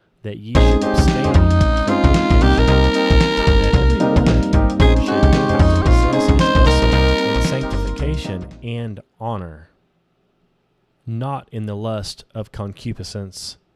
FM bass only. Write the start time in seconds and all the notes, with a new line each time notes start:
0.55 A#1
0.98 C#2
1.25 F2
1.35 F2
1.61 A#1
2.04 C#2
2.31 A#1
2.41 C2
2.58 A#1
2.68 C2
3.11 A#1
3.37 G1
3.47 G1
3.74 C2
4.16 C2
4.28 A#1
4.54 G#1
4.80 A#1
5.23 C#2
5.50 F2
5.60 F2
5.86 A#1
6.29 C#2
6.55 A#1
6.66 C2
6.82 A#1
6.93 C2
7.36 A#1
7.62 G1
7.72 G1
7.99 C2
8.42 C2
8.52 A#1
8.79 A#1